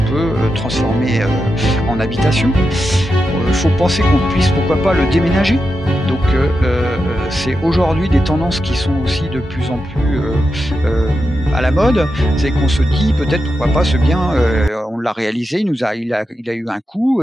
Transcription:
Already playing: synth drone A1, trombone section E3 G3, french horn section A3 C4, violin section A4, grand piano F#5
0.00 analog synth bass A2, viola section C4
0.18 cello section A2, violin section C4, viola section C4
0.35 double bass section A1, cello section A2, analog synth bass A2, viola section C4, violin section G4, taiko
0.54 cello section A2, viola section C4, violin section E4
0.72 double bass section A1, cello section A2, analog synth bass A2, viola section C4, violin section G4, taiko
0.90 cello section A2, viola section C4, violin section E4
1.08 double bass section A1, cello section A2, analog synth bass A2, violin section C4, viola section C4
1.26 cello section A2, viola section C4, violin section G4, taiko
1.46 analog synth bass A2
1.63 cello section A2, viola section C4, violin section G4, taiko
1.83 analog synth bass A2
2.17 double bass section A1, cello section A2, analog synth bass A2, viola section C4, violin section G4
2.36 cello section A2, viola section C4, violin section E4
2.53 synth drone F#1, double bass section F#1, cello section F#2, analog synth bass F#2, trombone section C#3 F#3, french horn section A3 C#4, viola section C#4, violin section F#4 A4 C#6, taiko
2.72 cello section F#2, violin section C#4, viola section C#4
2.90 double bass section F#1, cello section F#2, analog synth bass F#2, violin section A3, viola section C#4
3.09 cello section F#2, viola section C#4, violin section F#4
3.27 double bass section F#1, cello section F#2, analog synth bass F#3, violin section C#4 G6, viola section C#4
3.45 cello section F#2, viola section C#4, violin section F#4, taiko
3.64 double bass section F#1, analog synth bass F#2, cello section F#2, violin section C#4, viola section C#4
3.81 cello section F#2, violin section A3, viola section C#4
4.00 double bass section F#1, analog synth bass F#2, cello section F#2, viola section C#4, violin section F#4, grand piano C#6, taiko
4.19 cello section F#2, violin section C#4, viola section C#4
4.36 double bass section F#1, cello section F#2, analog synth bass F#2, viola section C#4, violin section F#4, taiko
4.55 cello section F#2, viola section C#4, violin section C#4
4.72 double bass section F#1, cello section F#2, analog synth bass F#2, violin section A3, viola section C#4
4.91 cello section F#2, viola section C#4, violin section F#4, taiko
5.12 analog synth bass F#2
5.29 cello section F#2, viola section C#4, violin section F#4, taiko
5.49 analog synth bass F#2
5.84 double bass section F#1, cello section F#2, analog synth bass F#2, viola section C#4, violin section F#4
6.03 cello section F#2, viola section C#4, violin section C#4
6.21 double bass section F#1, synth drone F#1, cello section F#2, analog synth bass F#2, trombone section C#3 F#3, french horn section A3 C#4, viola section C#4, violin section F#4 A4, grand piano E6, taiko
6.41 cello section F#2, violin section C#4, viola section C#4, taiko low
6.60 double bass section F#1, cello section F#2, analog synth bass F#2, violin section A3, viola section C#4, taiko low
6.78 cello section F#2, viola section C#4, violin section F#4
6.98 double bass section F#1, cello section F#2, analog synth bass F#3, violin section C#4, viola section C#4, taiko low
7.16 cello section F#2, viola section C#4, violin section F#4, taiko
7.33 double bass section F#1, cello section F#2, analog synth bass F#2, violin section C#4, viola section C#4
7.53 cello section F#2, violin section A3, viola section C#4
7.71 double bass section F#1, cello section F#2, analog synth bass F#2, viola section C#4, violin section F#4, taiko
7.90 cello section F#2, violin section C#4, viola section C#4, taiko low
7.99 violin section F#6
8.10 double bass section F#1, cello section F#2, analog synth bass F#2, viola section C#4, violin section F#4, taiko
8.29 cello section F#2, violin section C#4, viola section C#4
8.47 double bass section F#1, analog synth bass F#2, cello section F#2, violin section A3, viola section C#4, taiko low
8.67 cello section F#2, viola section C#4, violin section F#4, taiko
8.85 analog synth bass F#2, taiko low
9.04 cello section F#2, viola section C#4, violin section F#4, taiko
9.21 analog synth bass F#2
9.43 taiko low
9.58 double bass section F#1, analog synth bass F#2, cello section F#2, viola section C#4, violin section F#4
9.76 cello section F#2, violin section C#4, viola section C#4
9.96 cello section D2, synth drone D2, double bass section D2, trombone section A2 F#3, analog synth bass D3, french horn section A3 D4, viola section D4, violin section F#4 A4 A6 A#6, taiko
10.17 taiko low
10.31 analog synth bass D3, viola section D4, violin section F#4
10.35 violin section A4, taiko low
10.70 cello section D2, double bass section D2, analog synth bass D4, viola section D4, violin section F#4 A4, taiko low
10.91 taiko
11.07 analog synth bass D3, viola section D4, violin section F#4 A4
11.45 cello section D2, double bass section D2, analog synth bass D3, viola section D4, violin section F#4 A4, taiko
11.65 taiko low
11.82 analog synth bass D3, viola section D4, violin section F#4 A4, grand piano D6, taiko
12.18 cello section D2, double bass section D2, trombone section A2 F#3, analog synth bass D3, french horn section A3 D4, viola section D4, violin section F#4 A4, taiko low
12.37 taiko
12.55 analog synth bass D3, viola section D4, violin section F#4 A4, taiko low
12.73 taiko
12.90 cello section D2, double bass section D2, analog synth bass D3, viola section D4, violin section F#4 A4
13.10 taiko low
13.27 analog synth bass D3, viola section D4, violin section F#4 A4
13.64 cello section D2, synth drone D2, double bass section D2, trombone section A2 F#3, analog synth bass D3, french horn section A3 D4, viola section D4, violin section F#4 A4, taiko
13.83 taiko low
14.01 analog synth bass D3, viola section D4, violin section F#4 A4, taiko low
14.36 cello section D2, double bass section D2, analog synth bass D4, viola section D4, violin section F#4 A4, taiko low
14.56 taiko

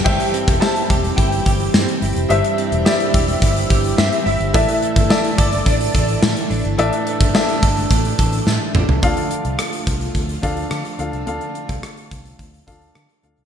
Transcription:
Already playing: string machine G3 G4, clean electric guitar B3 D4 G4
0.04 fingered electric bass G1, grand piano G2 G4 C5 E5 G5, clean electric guitar E3, string machine E3 C4, kick, crash
0.20 closed hi-hat
0.34 clean electric guitar C4, closed hi-hat
0.48 fingered electric bass E1, kick, closed hi-hat
0.60 clean electric guitar E4, grand piano G4 C5 E5 A5, snare, tambourine
0.76 closed hi-hat
0.90 fingered electric bass E1, clean electric guitar G4, kick, closed hi-hat
1.04 closed hi-hat
1.16 fingered electric bass G1, clean electric guitar E4, grand piano G5, kick, closed hi-hat
1.32 closed hi-hat
1.46 fingered electric bass G1, clean electric guitar G4, kick, closed hi-hat
1.60 closed hi-hat
1.74 fingered electric bass G2, clean electric guitar C4, snare, tambourine
1.88 closed hi-hat
2.02 fingered electric bass G1, clean electric guitar E4, open hi-hat
2.16 fingered electric bass F1, closed hi-hat
2.29 fingered electric bass G1, grand piano G2 G4 C5 E5, clean electric guitar E3, string machine D4, closed hi-hat
2.44 closed hi-hat
2.58 clean electric guitar C4, closed hi-hat
2.72 fingered electric bass E1, closed hi-hat
2.85 clean electric guitar E4, grand piano G4 C5 D5 E5, snare, tambourine
3.00 closed hi-hat
3.14 fingered electric bass E1, clean electric guitar G4, kick, closed hi-hat
3.28 closed hi-hat
3.42 fingered electric bass G1, clean electric guitar E4, kick, closed hi-hat
3.56 closed hi-hat
3.70 fingered electric bass G1, clean electric guitar G4, kick, closed hi-hat
3.84 closed hi-hat
3.97 fingered electric bass G2, clean electric guitar C4, grand piano E5, snare, tambourine
4.12 closed hi-hat
4.25 fingered electric bass G1, clean electric guitar E4, grand piano E5, open hi-hat
4.40 fingered electric bass G1, closed hi-hat
4.53 fingered electric bass A1, grand piano A2 A4 D5 E5, string machine D3 A3 E4, clean electric guitar E3, kick, closed hi-hat
4.68 closed hi-hat
4.82 clean electric guitar A3, closed hi-hat
4.96 fingered electric bass G1, kick, closed hi-hat
5.09 clean electric guitar D4, grand piano A4 D5 E5, snare, tambourine
5.24 closed hi-hat
5.38 fingered electric bass G1, clean electric guitar A4, grand piano D5, kick, closed hi-hat
5.52 closed hi-hat
5.66 fingered electric bass A1, clean electric guitar D4, grand piano D5, kick, closed hi-hat
5.81 closed hi-hat
5.94 fingered electric bass A1, clean electric guitar A4, kick, closed hi-hat
6.08 closed hi-hat
6.22 fingered electric bass A2, clean electric guitar A3, snare, tambourine
6.37 closed hi-hat
6.50 fingered electric bass A1, clean electric guitar D4, open hi-hat
6.65 fingered electric bass G1, closed hi-hat
6.78 fingered electric bass A1, grand piano A2 A4 D5 E5, clean electric guitar E3, string machine D4, closed hi-hat
6.93 closed hi-hat
7.06 clean electric guitar A3, closed hi-hat
7.21 fingered electric bass G1, kick, closed hi-hat
7.34 clean electric guitar C4, grand piano A4 D5 E5, snare, tambourine
7.49 clean electric guitar D4, closed hi-hat
7.63 fingered electric bass G1, clean electric guitar A4, kick, closed hi-hat
7.77 closed hi-hat
7.91 fingered electric bass A1, clean electric guitar D4, kick, closed hi-hat
8.05 closed hi-hat
8.19 fingered electric bass A1, clean electric guitar A4, kick, closed hi-hat
8.33 closed hi-hat
8.47 fingered electric bass A2, clean electric guitar A3, snare
8.75 fingered electric bass A1, clean electric guitar D4, mid tom
8.89 fingered electric bass C2, floor tom
9.02 fingered electric bass D2, grand piano D3 D4 F4 A4 F5, string machine D3 F3 A3 F4, kick, closed hi-hat
9.17 closed hi-hat
9.31 closed hi-hat
9.45 fingered electric bass C2, closed hi-hat
9.59 cross-stick, closed hi-hat
9.73 closed hi-hat
9.87 fingered electric bass C2, kick, closed hi-hat
10.01 closed hi-hat
10.15 fingered electric bass D2, kick, closed hi-hat
10.29 closed hi-hat
10.42 fingered electric bass D2, grand piano D4 F4 A4 F5, kick, closed hi-hat
10.57 closed hi-hat
10.71 fingered electric bass D3, cross-stick, closed hi-hat
10.85 closed hi-hat
10.98 fingered electric bass D2, grand piano D4 F4 A4 F5, closed hi-hat
11.13 fingered electric bass C2, closed hi-hat
11.26 fingered electric bass D2, grand piano D3 D4 F4 A4 F5, closed hi-hat
11.41 closed hi-hat
11.55 closed hi-hat
11.69 fingered electric bass C2, kick, closed hi-hat
11.83 cross-stick, closed hi-hat
11.97 closed hi-hat
12.11 fingered electric bass C2, kick, closed hi-hat
12.26 closed hi-hat
12.39 fingered electric bass D2, kick, closed hi-hat
12.54 closed hi-hat
12.67 fingered electric bass D2, grand piano D4 F4 A4 F5, kick, closed hi-hat
12.81 closed hi-hat
12.95 fingered electric bass D3, cross-stick, closed hi-hat
13.09 closed hi-hat
13.23 fingered electric bass D2, grand piano D4 F4 A4 F5, closed hi-hat
13.38 fingered electric bass C2, closed hi-hat

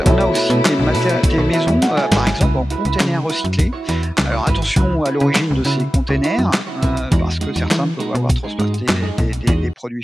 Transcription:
0.05 fm bass B1, string section B2 A3 E4, clean electric guitar E4 A4 B4, tine electric piano F#4 A4 C#5 E5, kick, closed hi-hat
0.21 closed hi-hat
0.35 clean electric guitar E4 A4 B4, closed hi-hat
0.50 fm bass B2, clean electric guitar E4 A4 B4, closed hi-hat
0.65 muted clean electric guitar stroke, snare, clap, closed hi-hat
0.79 fm bass B1, muted clean electric guitar stroke
0.93 fm bass B2, clean electric guitar E4 A4 B4, open hi-hat
1.09 muted clean electric guitar stroke, closed hi-hat
1.23 muted clean electric guitar stroke, kick, closed hi-hat
1.38 fm bass B1, clean electric guitar E4 A4 C#5
1.53 clean electric guitar E4 A4 B4, tine electric piano E5, closed hi-hat
1.67 fm bass E2, muted clean electric guitar stroke, closed hi-hat
1.82 tine electric piano F#5, muted clean electric guitar stroke, snare, closed hi-hat
1.97 clean electric guitar E4 A4 C#5, tine electric piano G#5, snare
2.11 fm bass G#1, clean electric guitar E4 A4 B4, snare, closed hi-hat
2.27 muted clean electric guitar stroke, snare, closed hi-hat
2.41 fm bass C#2, clean electric guitar E4 F#4 B4, kick, closed hi-hat
2.70 clean electric guitar E4 F#4 B4, closed hi-hat
2.85 fm bass C#2, clean electric guitar E4 F#4 B4, closed hi-hat
3.00 fm bass C#3, snare, clap, closed hi-hat
3.15 muted clean electric guitar stroke
3.29 clean electric guitar E4 F#4 B4, closed hi-hat
3.44 fm bass F#2, muted clean electric guitar stroke, closed hi-hat
3.59 muted clean electric guitar stroke, kick, closed hi-hat
3.73 clean electric guitar E4 F#4 C#5
3.88 fm bass E2, clean electric guitar E4 F#4 B4, closed hi-hat
4.03 muted clean electric guitar stroke, closed hi-hat
4.17 fm bass C#2, muted clean electric guitar stroke, snare, clap, closed hi-hat
4.32 clean electric guitar E4 F#4 C#5
4.47 fm bass G#1, clean electric guitar E4 F#4 B4, kick, closed hi-hat
4.62 muted clean electric guitar stroke, closed hi-hat
4.76 fm bass C#2, clean electric guitar E4 F#4 B4, kick, closed hi-hat
5.06 clean electric guitar E4 F#4 B4, closed hi-hat
5.20 fm bass C#3, clean electric guitar E4 F#4 B4, closed hi-hat
5.35 muted clean electric guitar stroke, snare, clap, closed hi-hat
5.50 fm bass C#2, muted clean electric guitar stroke
5.65 fm bass C#3, clean electric guitar E4 F#4 B4, closed hi-hat
5.80 muted clean electric guitar stroke, closed hi-hat
5.94 muted clean electric guitar stroke, kick, closed hi-hat
6.09 fm bass C#2, clean electric guitar E4 F#4 C#5
6.23 clean electric guitar E4 F#4 B4, closed hi-hat
6.38 fm bass F#2, muted clean electric guitar stroke, closed hi-hat
6.53 muted clean electric guitar stroke, snare, clap, closed hi-hat
6.67 clean electric guitar E4 F#4 C#5
6.82 fm bass B1, clean electric guitar E4 F#4 B4, kick, closed hi-hat
6.97 muted clean electric guitar stroke, closed hi-hat
7.11 fm bass E2, clean electric guitar G#3 D#4 F#4, kick, closed hi-hat
7.41 clean electric guitar G#3 D#4 F#4, closed hi-hat
7.56 fm bass E2, clean electric guitar G#3 D#4 F#4, closed hi-hat
7.70 fm bass E3, muted clean electric guitar stroke, snare, clap, closed hi-hat
7.85 muted clean electric guitar stroke
7.99 clean electric guitar G#3 D#4 F#4, closed hi-hat
8.15 fm bass B2, muted clean electric guitar stroke, closed hi-hat
8.29 muted clean electric guitar stroke, kick, closed hi-hat
8.44 clean electric guitar G#3 D#4 G#4
8.59 fm bass G#2, clean electric guitar G#3 D#4 F#4, closed hi-hat
8.73 muted clean electric guitar stroke, closed hi-hat
8.88 fm bass F#2, muted clean electric guitar stroke, snare, clap, closed hi-hat
9.03 clean electric guitar G#3 D#4 G#4
9.17 fm bass B1, muted clean electric guitar stroke, kick, closed hi-hat
9.32 muted clean electric guitar stroke, closed hi-hat
9.47 fm bass E2, clean electric guitar G#3 D#4 F#4, kick, closed hi-hat

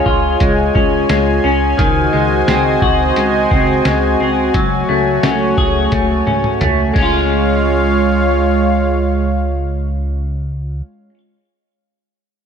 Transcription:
Already playing: clean electric guitar G#3 C#4, analog synth pad F4 G#4 C#5 G#5
0.06 analog synth bass C#2, clean electric guitar F4, kick
0.40 analog synth bass C#2, clean electric guitar G#3, kick, closed hi-hat
0.75 analog synth bass C#2, clean electric guitar C#4, kick
1.09 analog synth bass C#2, clean electric guitar G#3, snare, closed hi-hat
1.44 analog synth bass C#2, clean electric guitar C#4
1.78 analog synth bass C#2, clean electric guitar D#3, analog synth pad F#4 C5 D#5, kick, closed hi-hat
2.13 analog synth bass C#2, clean electric guitar G#3
2.48 analog synth bass C#2, clean electric guitar C4, snare, closed hi-hat
2.82 analog synth bass C#2, clean electric guitar F#4, kick
3.16 analog synth bass C#2, clean electric guitar G#3, closed hi-hat
3.51 analog synth bass C#2, clean electric guitar C4, kick
3.85 analog synth bass C#2, clean electric guitar G#3, snare, closed hi-hat
4.20 analog synth bass C#2, clean electric guitar C4
4.54 analog synth bass C#2, clean electric guitar F#3, analog synth pad A3 C#5, kick, closed hi-hat
4.89 analog synth bass C#2, clean electric guitar A3
5.23 analog synth bass C#2, clean electric guitar C#4, snare, closed hi-hat
5.58 analog synth bass C#2, clean electric guitar G#4, kick
5.92 analog synth bass C#2, clean electric guitar A3, kick, closed hi-hat, high tom
6.27 analog synth bass C#2, clean electric guitar C#4, mid tom
6.44 mid tom
6.61 analog synth bass C#2, clean electric guitar A3, closed hi-hat, mid tom
6.94 analog synth bass C#2, clean electric guitar G#3, analog synth pad F4 C#5 F5, kick, crash
6.98 analog synth pad G#3, clean electric guitar C#4
7.02 clean electric guitar F4

